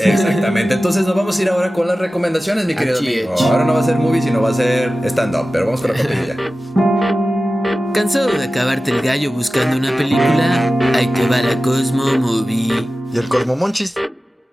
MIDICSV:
0, 0, Header, 1, 2, 480
1, 0, Start_track
1, 0, Key_signature, -4, "minor"
1, 0, Tempo, 500000
1, 12897, End_track
2, 0, Start_track
2, 0, Title_t, "Grand piano"
2, 0, Program_c, 0, 0
2, 47, Note_on_c, 0, 55, 69
2, 59, Note_on_c, 0, 56, 68
2, 70, Note_on_c, 0, 65, 83
2, 239, Control_c, 0, 64, 127
2, 3234, Note_off_c, 0, 55, 0
2, 3240, Note_off_c, 0, 56, 0
2, 3245, Note_off_c, 0, 65, 0
2, 3260, Note_on_c, 0, 48, 78
2, 3272, Note_on_c, 0, 58, 65
2, 3283, Note_on_c, 0, 65, 87
2, 3286, Control_c, 0, 64, 0
2, 3477, Control_c, 0, 64, 127
2, 6451, Note_off_c, 0, 48, 0
2, 6457, Note_off_c, 0, 58, 0
2, 6463, Note_off_c, 0, 65, 0
2, 6486, Note_on_c, 0, 55, 77
2, 6498, Note_on_c, 0, 56, 67
2, 6508, Control_c, 0, 64, 0
2, 6509, Note_on_c, 0, 65, 84
2, 6659, Control_c, 0, 64, 127
2, 9676, Note_off_c, 0, 55, 0
2, 9682, Note_off_c, 0, 56, 0
2, 9687, Note_off_c, 0, 65, 0
2, 9707, Note_on_c, 0, 48, 78
2, 9719, Note_on_c, 0, 58, 70
2, 9730, Note_on_c, 0, 65, 91
2, 9733, Control_c, 0, 64, 0
2, 9918, Control_c, 0, 64, 127
2, 12897, Note_off_c, 0, 48, 0
2, 12897, Note_off_c, 0, 58, 0
2, 12897, Note_off_c, 0, 65, 0
2, 12897, End_track
0, 0, End_of_file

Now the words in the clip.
Exactamente. Entonces nos vamos a ir ahora con las recomendaciones, mi querido amigo. Ahora no va a ser movie, sino va a ser stand-up. Pero vamos con la cortinilla. ¿Cansado de acabarte el gallo buscando una película? Ahí te va la Cosmo Movie. Y el Cosmomonchis.